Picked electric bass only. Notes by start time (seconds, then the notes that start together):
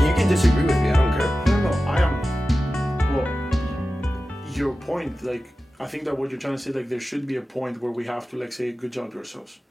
Already playing: D2
0.17 F#2
0.43 D2
0.69 C#2
0.95 D2
1.46 A1
1.71 F#1
2.23 B1
2.49 C#2
2.74 C#2
3.00 D2
3.52 D2
3.78 F#2
4.30 G2
4.55 E2
4.81 D2
5.07 D2
5.58 D2
5.84 B1
6.35 D2
6.62 E2
6.87 C#2